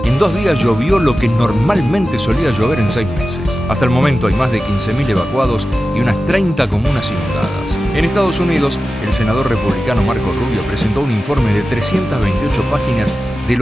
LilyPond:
<<
  \new Staff \with { instrumentName = "Clean electric guitar" } { \time 4/4 \key g \phrygian \tempo 4 = 106 d''8 ees''4 ees''8 c''8 bes'8 aes'8 c''8 | d''8 ees''4 ees''8 d''8 c''8 a'8 c''8 | d''4 d''4 c''4. r8 | d''8. c''16 bes'8 g'2 r16. c''32 |
d''8. c''16 b'8 g'2 r8 | bes'8. d''8. c''8 c''4. r8 | }
  \new Staff \with { instrumentName = "Distorted electric guitar" } { \clef bass \time 4/4 \key g \phrygian <aes bes ees' aes' ees''>1 | <f c' f' a'>2.~ <f c' f' a'>8 <g c' d' g'>8~ | <g c' d' g'>2.~ <g c' d' g'>8 r8 | <g, d g bes d'>8 <g, d g bes d'>8 <g, d g bes d'>8 <g, d g bes d'>8 <c g c' ees'>8 <c g c' ees'>8 <c g c' ees'>8 <c g c' ees'>8 |
<g, d g b d'>8 <g, d g b d'>8 <g, d g b d'>8 <c g c' ees'>8 <c g c' ees'>8 <c g c' ees'>8 <c g c' ees'>8 <c g c' ees'>8 | <g, d g bes d'>8 <g, d g bes d'>8 <g, d g bes d'>8 <g, d g bes d'>8 <c g c' ees'>8 <c g c' ees'>8 <c g c' ees'>8 <c g c' ees'>8 | }
  \new Staff \with { instrumentName = "Picked electric bass" } { \clef bass \time 4/4 \key g \phrygian aes,,4. aes,,8 aes,,4. fis,,8 | f,,4. f,,8 f,,4. g,,8~ | g,,4. g,,8 g,,4. g,,8 | g,,4. g,16 bes,,16 c,2 |
g,,4. c,2 r8 | g,,4. g,16 g,,16 c,2 | }
  \new DrumStaff \with { instrumentName = "Drums" } \drummode { \time 4/4 <hho bd>8 hho8 <hho sn>8 <hho bd>8 <hho bd>8 <hho sn>8 <hho sn>8 hho8 | <hho bd>8 hho16 sn16 <hho sn>8 <hho bd>8 <hho bd>8 hho8 <hho sn>8 <hho bd>8 | hho8 hho16 sn16 <hho sn>8 <hho bd>8 <hho bd>8 <hho sn>8 <hho sn>8 sn16 tomfh16 | <cymc bd>8 cymc8 <cymc sn>8 <cymc bd>16 bd16 <cymc bd>16 sn16 <cymc sn>8 <cymc sn>8 cymc8 |
<cymc bd>8 cymc8 <cymc sn>8 <cymc bd>8 cymc16 sn16 <cymc sn>8 <cymc sn>8 cymc8 | <cymc bd>8 cymc8 <cymc sn>8 <cymc bd>16 bd16 <cymc bd>8 cymc8 <cymc sn>8 cymc8 | }
>>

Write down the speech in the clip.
En dos días llovió lo que normalmente solía llover en seis meses. Hasta el momento hay más de 15.000 evacuados y unas 30 comunas inundadas. En Estados Unidos, el senador republicano Marco Rubio presentó un informe de 328 páginas del